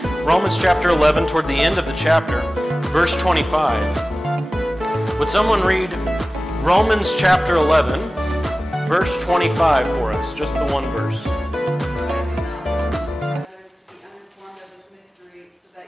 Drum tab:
CC |x---------------|----------------|----------------|----------------|
HH |x-o-x-o-x-o-x-o-|x-o-x-o-x-o-x-o-|x-o-x-o-x-o-x-o-|x-o-x-o-x-o-x-o-|
SH |xxxxxxxxxxxxxxxx|xxxxxxxxxxxxxxxx|xxxxxxxxxxxxxxxx|xxxxxxxxxxxxxxxx|
CP |----x-------x---|----x-------x---|----x-------x---|----x-------x---|
SD |----o-------o---|----o-------o---|----o-------o---|----o-------o---|
BD |o---o---o---o---|o---o---o---o---|o---o---o---o---|o---o---o---o---|

CC |----------------|----------------|
HH |x-o-x-o-x-o-x-o-|x-o-x-o-x-o-x-o-|
SH |xxxxxxxxxxxxxxxx|xxxxxxxxxxxxxxxx|
CP |----x-------x---|----x-------x---|
SD |----o-------o---|----o-------o---|
BD |o---o---o---o---|o---o---o---o---|